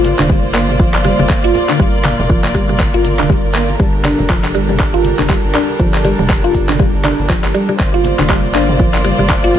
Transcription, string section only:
Already playing: A#3 F4 C5 D5
1.79 A#4
3.79 G3 D4 A4
7.79 A#3 F4 C5 D5

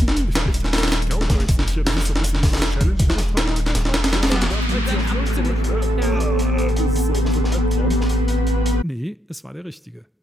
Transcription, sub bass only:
Already playing: F1
0.27 D#1
1.30 F1
1.49 F1
3.29 D#1
3.75 D#1
3.94 F1
4.50 A1

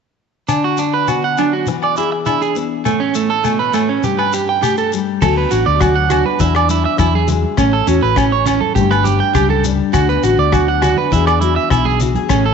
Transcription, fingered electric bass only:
5.22 D2
5.52 A1
5.67 D2
6.40 E2
6.99 E2
7.58 A1
7.88 E2
8.03 A1
8.76 G1
9.35 C#2
9.94 D2
10.23 A1
10.37 D2
11.12 E2
11.71 B1
12.30 A1

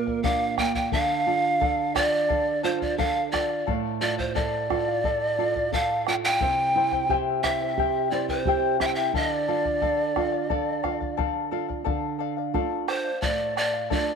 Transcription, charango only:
0.07 D5 F5
0.24 A#4 D5 F5
0.59 A#4 D5 F5
0.75 D5 F5
0.93 A4 D5 F5
1.27 A4 D5 F5
1.43 D5 F5
1.61 A4 D5 F5
1.95 A4 D5 F5
2.12 D5 F5
2.28 A4 D5 F5
2.63 A4 D5 F5
2.80 D5 F5
2.98 A4 D5 F5
3.33 A4 D5 F5
3.50 D5 F5
3.67 A4 D5 F5
4.00 A4 D5 F5
4.18 D5 F5
4.35 A4 D5 F5
4.70 A4 D5 F5
4.88 D5 F5
5.05 A4 D5 F5
5.39 A4 D5 F5
5.56 D5 F5
5.73 A4 D5 F5
6.07 A4 D5 F5
6.24 D5 F5
6.41 E4 G4 C5 E5 G5
6.76 E4 C5 E5 G5
6.93 E4 C5 G5
7.10 E4 G4 C5 E5 G5
7.44 E4 C5 E5 G5
7.62 E4 C5 G5
7.79 E4 G4 C5 E5 G5
8.13 E4 C5 E5 G5
8.30 E4 C5 G5
8.48 E4 G4 C5 E5 G5
8.81 E4 C5 E5 G5
8.97 E4 C5 G5
9.14 A4 D5 F5
9.48 A4 D5 F5
9.64 D5 F5
9.82 A4 D5 F5
10.16 A4 D5 F5
10.32 D5 F5
10.50 A4 D5 F5
10.83 A4 D5 F5
11.00 D5 F5
11.17 A4 D5 F5
11.51 A4 D5 F5
11.68 D5 F5
11.84 A4 D5 F5
12.19 A4 D5 F5
12.37 D5 F5
12.54 A4 D5 F5
12.88 A4 D5 F5
13.04 D5 F5
13.22 A4 D5 F5
13.56 A4 D5 F5
13.73 D5 F5
13.90 A4 D5 F5

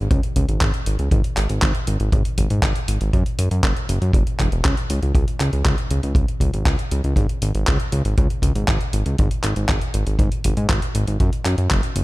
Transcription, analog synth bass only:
0.11 C#2
0.36 C#2
0.49 G#1
0.61 G#1
0.87 G#1
0.99 C#2
1.11 G#1
1.37 G#1
1.50 G#1
1.62 G#1
1.87 G#1
2.00 G#1
2.12 G#1
2.38 G#1
2.50 G#2
2.62 G#1
2.88 G#1
3.01 G#1
3.13 F#2
3.39 F#2
3.51 F#2
3.63 F#1
3.89 F#1
4.02 F#2
4.13 F#1
4.40 E1
4.52 E1
4.65 C#2
4.90 C#2
5.03 C#2
5.15 C#2
5.40 C#2
5.53 C#2
5.65 C#2
5.91 C#2
6.03 C#2
6.15 C#2
6.40 C#2
6.54 G#1
6.65 C#2
6.92 C#2
7.04 C#2
7.16 G#1
7.42 G#1
7.55 G#1
7.68 C#2
7.92 C#2
8.05 G#1
8.18 C#2
8.42 C#2
8.55 G#1
8.68 G#1
8.93 G#1
9.06 C#2
9.19 G#1
9.44 G#1
9.56 G#1
9.69 G#1
9.94 G#1
10.07 G#1
10.19 G#1
10.45 G#1
10.57 G#2
10.69 G#1
10.95 G#1
11.08 G#1
11.20 F#2
11.45 F#2
11.58 F#2
11.71 F#1
11.96 F#1

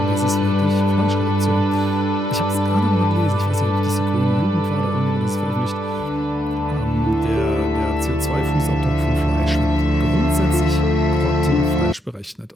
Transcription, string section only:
Already playing: G3 D4 A4 B4
6.07 D3
6.19 A3
7.10 E5
8.14 F3

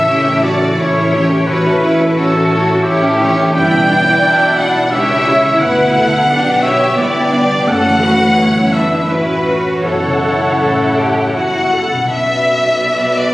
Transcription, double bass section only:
0.09 A1
0.79 A1
1.48 A1
2.16 A1
2.85 A1
3.55 G1
4.24 B1
4.93 C#2
5.61 D2
6.29 B1
6.99 G1
7.68 F#1
8.38 G1
9.10 A1
9.84 B1
10.60 A1
11.37 G1
12.11 B1

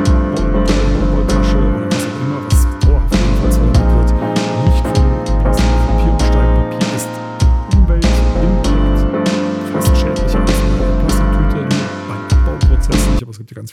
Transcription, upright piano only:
Already playing: G2 F3 A3 C4 D4
0.54 G2 F3 A3 C4 D4
0.68 G2 F3 A3 C4 D4
1.00 G2 F3 A3 C4 D4
1.28 G2 F3 A3 C4 D4
3.11 G2 F3 A3 C4 D4
3.43 G2 F3 A3 C4 D4
3.74 A#2 F3 G#3 C4 D#4
4.21 A#2 F3 G#3 C4 D#4
4.84 A#2 F3 G#3 C4 D#4
5.45 A#2 F3 G#3 C4 D#4
5.58 A#2 F3 G#3 C4 D#4
5.88 A#2 F3 G#3 C4 D#4
6.20 A#2 F3 G#3 C4 D#4
8.04 A#2 F3 G#3 C4 D#4
8.35 A#2 F3 G#3 C4 D#4
8.64 G2 F3 A3 C4 D4
9.13 G2 F3 A3 C4 D4
9.74 G2 F3 A3 C4 D4
10.33 G2 F3 A3 C4 D4
10.48 G2 F3 A3 C4 D4
10.79 G2 F3 A3 C4 D4
11.08 G2 F3 A3 C4 D4
12.91 G2 F3 A3 C4 D4

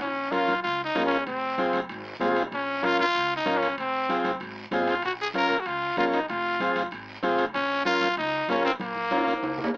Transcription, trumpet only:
0.01 C#4
0.32 F4
0.63 F4
0.84 D#4
1.06 C#4
1.27 C4
2.54 C#4
2.85 F4
3.00 F4
3.36 D#4
3.57 C#4
3.78 C4
4.89 F4
5.05 F#4
5.21 G#4
5.37 A#4
5.60 F#4
5.66 F4
5.98 F4
6.13 D#4
6.29 F4
7.55 C#4
7.85 F4
8.18 D#4
8.50 C#4
8.65 C4
8.81 A#3

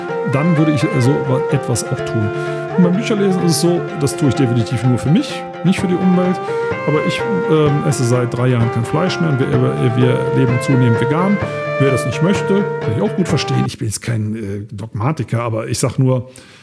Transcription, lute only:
0.08 F3 C4
0.32 F3 C4
0.44 F3 C4
0.55 F3 C4
0.79 F3 C4
0.90 F3 C4
1.03 F3 C4
1.25 F3 C4
1.38 F3 C4
1.49 F3 C4
1.73 F3 C4
1.85 F3 C4
1.97 D3 A3
2.22 D3 A3
2.34 D3 A3
2.46 D3 A3
2.68 D3 A3
2.82 D3 A3
2.93 D3 A3
3.16 D3 A3
3.28 D3 A3
3.39 D3 A3
3.64 D3 A3
3.75 D3 A3
3.88 F3 C4
4.10 F3 C4
4.22 F3 C4
4.35 F3 C4
4.59 F3 C4
4.70 F3 C4
4.82 F3 C4
5.05 F3 C4
5.17 F3 C4
5.29 F3 C4
5.54 F3 C4
5.65 F3 C4
5.77 C3 G3
6.01 C3 G3
6.12 C3 G3
6.23 C3 G3
6.47 C3 G3
6.60 C3 G3
6.71 C3 G3
6.94 C3 G3
7.19 C3 G3
7.42 C3 G3
7.54 C3 G3
7.66 C3 G3
7.90 C3 G3
8.01 C3 G3
8.13 C3 G3
8.37 C3 G3
8.48 C3 G3
8.61 C3 G3
8.84 C3 G3
9.07 C3 G3
9.30 C3 G3
9.41 C3 G3
9.52 D3 A3
9.76 D3 A3
9.88 D3 A3
10.00 D3 A3
10.24 D3 A3
10.35 D3 A3
10.47 D3 A3
10.70 D3 A3
10.94 D3 A3
11.17 D3 A3
11.29 D3 A3
11.40 D3 A3
11.65 D3 A3
11.76 D3 A3
11.87 D3 A3
12.12 D3 A3
12.23 D3 A3
12.36 D3 A3
12.59 D3 A3
12.82 D3 A3
13.05 D3 A3
13.18 D3 A3
13.28 C3 G3
13.51 C3 G3

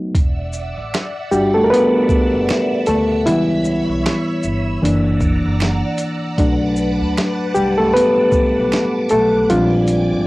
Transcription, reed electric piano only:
Already playing: F#3 A3 B3 D#4 F#4
1.32 G3 D4 F#4 G4
1.54 A3 A4
1.64 A#4
1.70 B3 B4
2.87 A3 A4
3.26 E3 G3 B3 E4
4.82 E3 A#3 D4
6.38 F#3 A3 D4
7.54 G3 G4
7.78 A3 A4
7.94 B3 B4
9.11 A3 A4
9.50 F3 G3 G#3 C4 D4 F4

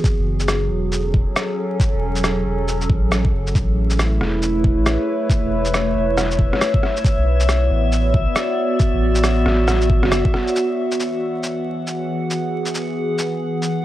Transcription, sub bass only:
0.19 F#1
0.70 E1
1.93 E1
2.46 E1
2.90 A1
3.33 F#1
3.55 A1
4.21 E1
4.77 A1
5.43 E1
5.95 E1
7.18 B1
7.71 A1
8.94 A1
9.46 A1
10.03 F#1

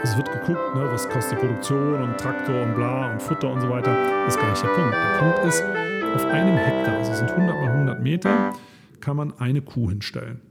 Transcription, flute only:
0.00 A5
0.26 B5
0.54 C6
0.81 B5
1.09 A5
1.37 G5
1.65 D5
3.82 G5
4.38 A5
4.66 B5
4.92 D6
5.20 C6
5.47 B5
5.76 A5
6.03 E5
8.25 B5

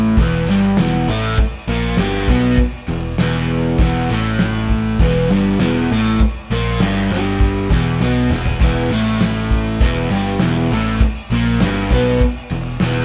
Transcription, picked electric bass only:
Already playing: A1
0.17 E1
0.48 G1
0.78 E1
1.08 A1
1.38 muted picked electric bass stroke
1.67 A#1
1.97 G1
2.28 B1
2.58 muted picked electric bass stroke
2.88 E1
3.18 E1
3.79 E1
4.09 A1
4.99 E1
5.30 G1
5.60 E1
5.90 A1
6.20 muted picked electric bass stroke
6.50 A#1
6.80 G1
7.10 G1
7.70 E1
8.01 B1
8.30 E1
8.61 E1
8.89 A1
9.80 E1
10.10 G1
10.41 E1
10.71 A1
11.00 muted picked electric bass stroke
11.30 A#1
11.60 G1
11.90 B1
12.21 muted picked electric bass stroke
12.50 E1
12.80 E1

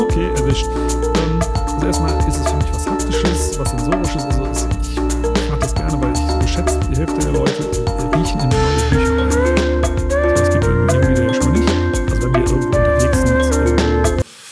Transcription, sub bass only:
0.10 A#1
1.93 D2
2.99 A#1
3.25 D2
3.52 F1
4.31 A#1
6.15 D2
7.20 A#1
7.99 F1
8.51 D2
10.36 F2
11.41 D2
11.67 F2
11.94 A1
12.73 D2

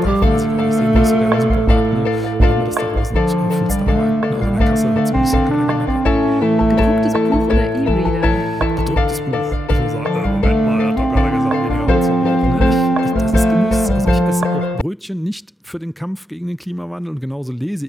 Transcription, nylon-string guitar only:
0.23 D3
0.95 A3 D4 F4
1.69 A2
2.40 A3 D4 F4
3.14 D3
3.50 D3
3.86 D3
4.23 D3
4.59 D3
4.96 D3
5.32 D3
5.68 D3
6.06 A2
6.42 E3
6.79 A2
7.15 E3
7.51 A2
7.88 E3
8.25 A2
8.61 E3
8.97 D3
9.34 D3
9.70 D3
10.07 D3
10.43 D3
10.79 D3
11.17 D3
11.52 D3
11.88 F3
12.25 F3
12.61 F3
12.96 F3
13.33 F3
13.70 F3
14.07 F3
14.44 F3

